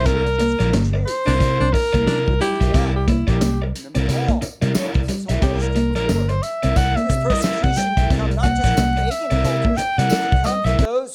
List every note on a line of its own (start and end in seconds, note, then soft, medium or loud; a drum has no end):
0.05 0.54 C2 loud
0.05 0.21 C4 medium
0.05 0.22 E4 medium
0.05 0.81 A#4 loud
0.05 0.22 A#4 medium
0.05 0.22 D5 medium
0.05 kick loud
0.05 closed hi-hat medium
0.26 muted clean electric guitar stroke soft
0.26 closed hi-hat soft
0.38 0.55 A#3 medium
0.38 muted overdriven electric guitar stroke soft
0.38 closed hi-hat medium
0.59 0.72 A#1 medium
0.59 0.69 E4 soft
0.59 0.68 A#4 medium
0.59 0.68 D5 medium
0.59 snare soft
0.59 closed hi-hat soft
0.73 1.03 G1 medium
0.73 0.88 A#3 medium
0.73 muted overdriven electric guitar stroke soft
0.73 snare loud
0.73 closed hi-hat medium
0.94 muted overdriven electric guitar stroke soft
0.94 muted clean electric guitar stroke soft
1.06 1.74 C5 loud
1.06 closed hi-hat medium
1.26 1.39 C2 medium
1.26 1.37 C4 medium
1.26 1.34 D4 medium
1.26 1.38 E4 medium
1.26 1.38 A#4 medium
1.26 1.37 D5 medium
1.26 closed hi-hat medium
1.39 1.58 C3 loud
1.39 1.56 E4 medium
1.39 1.56 A#4 medium
1.39 1.57 D5 loud
1.39 kick medium
1.39 closed hi-hat medium
1.60 1.72 C2 medium
1.60 1.71 C4 medium
1.60 1.69 D4 medium
1.73 2.40 A#4 loud
1.73 muted overdriven electric guitar stroke soft
1.73 muted clean electric guitar stroke soft
1.73 kick medium
1.73 open hi-hat medium
1.93 2.06 C2 medium
1.93 2.04 A#3 medium
1.93 2.03 E4 medium
1.93 2.02 A#4 medium
1.93 2.02 D5 medium
1.93 kick medium
1.93 closed hi-hat medium
2.06 2.25 C3 loud
2.06 2.20 D4 medium
2.06 2.23 E4 medium
2.06 2.23 A#4 medium
2.06 2.24 D5 medium
2.06 snare loud
2.06 closed hi-hat medium
2.28 2.40 C2 medium
2.28 kick loud
2.40 2.56 G3 medium
2.40 2.62 E4 loud
2.40 2.91 G4 loud
2.40 muted overdriven electric guitar stroke soft
2.40 closed hi-hat medium
2.61 2.73 B1 medium
2.61 2.70 E4 medium
2.61 2.70 A#4 medium
2.61 2.69 E5 medium
2.61 kick medium
2.61 snare soft
2.61 closed hi-hat medium
2.74 3.22 C2 loud
2.74 2.89 C4 medium
2.74 2.90 E4 medium
2.74 2.91 A#4 medium
2.74 2.91 D5 medium
2.74 kick loud
2.74 closed hi-hat medium
2.74 tambourine soft
2.94 3.08 G4 medium
2.94 muted clean electric guitar stroke medium
3.07 3.22 A#3 medium
3.07 3.30 E4 medium
3.07 muted overdriven electric guitar stroke soft
3.07 kick medium
3.07 closed hi-hat medium
3.27 3.42 A#1 medium
3.27 3.37 E4 medium
3.27 3.62 G4 medium
3.27 3.36 A#4 medium
3.27 3.36 D5 medium
3.27 kick medium
3.27 snare soft
3.27 closed hi-hat soft
3.41 3.72 C2 medium
3.41 3.56 A#3 medium
3.41 muted overdriven electric guitar stroke soft
3.41 snare loud
3.41 closed hi-hat loud
3.41 tambourine medium
3.61 muted clean electric guitar stroke soft
3.61 muted overdriven electric guitar stroke soft
3.76 closed hi-hat medium
3.76 tambourine medium
3.95 4.07 C2 medium
3.95 4.05 C4 medium
3.95 4.06 E4 medium
3.95 4.07 A#4 medium
3.95 4.06 D5 medium
3.95 closed hi-hat soft
4.08 4.26 C3 loud
4.08 4.24 E4 medium
4.08 4.25 A#4 medium
4.08 4.25 D5 medium
4.08 closed hi-hat medium
4.08 tambourine medium
4.28 4.38 A#3 medium
4.28 kick medium
4.28 closed hi-hat soft
4.41 muted overdriven electric guitar stroke soft
4.41 muted clean electric guitar stroke soft
4.41 muted fingered electric bass stroke soft
4.41 closed hi-hat medium
4.41 tambourine medium
4.61 4.74 C3 medium
4.61 4.72 G3 medium
4.61 4.71 E4 soft
4.61 4.71 A#4 medium
4.61 4.70 D5 medium
4.61 closed hi-hat medium
4.75 4.98 E4 medium
4.75 4.98 A#4 medium
4.75 4.99 D5 medium
4.75 muted fingered electric bass stroke soft
4.75 snare loud
4.75 closed hi-hat medium
4.75 tambourine loud
4.94 5.07 C2 loud
4.94 kick loud
4.94 closed hi-hat soft
5.08 5.24 G3 medium
5.08 muted overdriven electric guitar stroke soft
5.08 closed hi-hat medium
5.08 tambourine medium
5.29 5.41 B1 loud
5.29 5.38 E4 medium
5.29 5.38 A#4 medium
5.29 5.37 E5 medium
5.29 snare soft
5.29 closed hi-hat medium
5.42 5.96 C2 loud
5.42 5.58 C4 loud
5.42 5.65 E4 medium
5.42 5.63 G4 medium
5.42 5.65 A#4 medium
5.42 5.66 D5 medium
5.42 kick loud
5.42 closed hi-hat medium
5.61 5.95 A#4 medium
5.61 muted clean electric guitar stroke medium
5.75 5.91 A#3 medium
5.75 muted overdriven electric guitar stroke soft
5.75 closed hi-hat medium
5.95 6.11 A#1 medium
5.95 6.05 E4 medium
5.95 6.30 A#4 medium
5.95 6.05 A#4 medium
5.95 6.04 D5 medium
5.95 snare soft
5.95 closed hi-hat soft
6.09 6.39 G1 medium
6.09 6.24 A#3 medium
6.09 muted overdriven electric guitar stroke soft
6.09 snare loud
6.09 closed hi-hat medium
6.09 tambourine medium
6.29 6.44 C5 medium
6.29 muted overdriven electric guitar stroke soft
6.29 muted clean electric guitar stroke soft
6.29 closed hi-hat soft
6.43 6.78 E5 medium
6.43 closed hi-hat medium
6.43 tambourine soft
6.63 6.76 C2 medium
6.63 6.73 C4 medium
6.63 6.75 E4 medium
6.63 6.74 A#4 medium
6.63 6.74 D5 medium
6.63 closed hi-hat medium
6.76 6.95 C2 loud
6.76 6.93 E4 medium
6.76 6.93 A#4 medium
6.76 6.94 D5 loud
6.76 6.97 F#5 loud
6.76 kick medium
6.76 closed hi-hat medium
6.76 tambourine medium
6.96 7.06 A#3 medium
6.96 7.29 E5 medium
6.96 closed hi-hat soft
7.09 7.28 C3 loud
7.09 muted clean electric guitar stroke soft
7.09 muted overdriven electric guitar stroke soft
7.09 kick medium
7.09 closed hi-hat medium
7.09 tambourine soft
7.30 7.40 G3 medium
7.30 7.40 E4 medium
7.30 7.39 A#4 medium
7.30 7.39 D5 medium
7.30 7.44 D#5 loud
7.30 kick medium
7.30 closed hi-hat medium
7.42 7.60 E4 medium
7.42 7.61 A#4 medium
7.42 7.61 D5 loud
7.42 7.65 E5 medium
7.42 snare medium
7.42 closed hi-hat medium
7.42 tambourine medium
7.63 7.76 C3 medium
7.63 7.78 F#5 medium
7.63 kick loud
7.63 closed hi-hat soft
7.76 7.92 G3 medium
7.76 8.11 G5 loud
7.76 muted overdriven electric guitar stroke medium
7.76 closed hi-hat medium
7.76 tambourine medium
7.97 8.09 B1 loud
7.97 8.07 E4 medium
7.97 8.07 A#4 medium
7.97 8.06 E5 medium
7.97 kick medium
7.97 snare soft
7.97 closed hi-hat medium
8.10 8.58 C2 loud
8.10 8.25 C4 medium
8.10 8.27 E4 medium
8.10 8.28 A#4 medium
8.10 8.28 D5 medium
8.10 kick loud
8.10 closed hi-hat medium
8.30 muted clean electric guitar stroke soft
8.30 closed hi-hat soft
8.43 8.59 A#3 medium
8.43 9.12 F#5 loud
8.43 muted overdriven electric guitar stroke soft
8.43 kick medium
8.43 closed hi-hat medium
8.43 tambourine soft
8.64 8.76 A#1 medium
8.64 8.74 E4 soft
8.64 8.73 A#4 medium
8.64 8.73 D5 medium
8.64 kick medium
8.64 snare soft
8.64 closed hi-hat soft
8.77 9.08 C2 medium
8.77 8.93 A#3 medium
8.77 muted overdriven electric guitar stroke soft
8.77 snare loud
8.77 closed hi-hat loud
8.77 tambourine loud
8.97 muted overdriven electric guitar stroke soft
8.97 muted clean electric guitar stroke soft
8.97 closed hi-hat soft
9.10 9.78 E5 medium
9.10 closed hi-hat medium
9.10 tambourine medium
9.31 9.44 C2 medium
9.31 9.41 C4 medium
9.31 9.43 E4 medium
9.31 9.43 A#4 medium
9.31 9.42 D5 medium
9.31 closed hi-hat soft
9.44 9.63 C3 loud
9.44 9.61 E4 medium
9.44 9.61 A#4 medium
9.44 9.62 D5 loud
9.44 closed hi-hat medium
9.44 tambourine medium
9.65 9.75 A#3 medium
9.65 kick loud
9.77 9.99 G5 loud
9.77 muted fingered electric bass stroke soft
9.77 muted overdriven electric guitar stroke soft
9.77 muted clean electric guitar stroke soft
9.77 closed hi-hat medium
9.77 tambourine medium
9.98 10.10 C3 medium
9.98 10.09 G3 medium
9.98 10.08 E4 medium
9.98 10.07 A#4 medium
9.98 10.07 D5 medium
9.98 10.46 F#5 loud
9.98 closed hi-hat medium
10.10 10.28 E4 medium
10.10 10.28 A#4 medium
10.10 10.29 D5 loud
10.10 muted fingered electric bass stroke medium
10.10 snare loud
10.10 closed hi-hat medium
10.10 tambourine loud
10.32 10.44 C2 medium
10.32 kick loud
10.32 closed hi-hat soft
10.44 10.60 G3 medium
10.44 10.67 D#5 loud
10.44 muted overdriven electric guitar stroke soft
10.44 closed hi-hat loud
10.44 tambourine medium
10.65 10.77 B1 medium
10.65 10.75 E4 medium
10.65 10.74 A#4 medium
10.65 10.74 E5 medium
10.65 10.85 E5 loud
10.65 snare soft
10.65 closed hi-hat medium
10.79 10.85 C2 loud
10.79 10.85 C4 medium
10.79 10.85 E4 medium
10.79 10.85 A#4 medium
10.79 10.85 D5 medium
10.79 kick loud
10.79 closed hi-hat medium
10.79 tambourine soft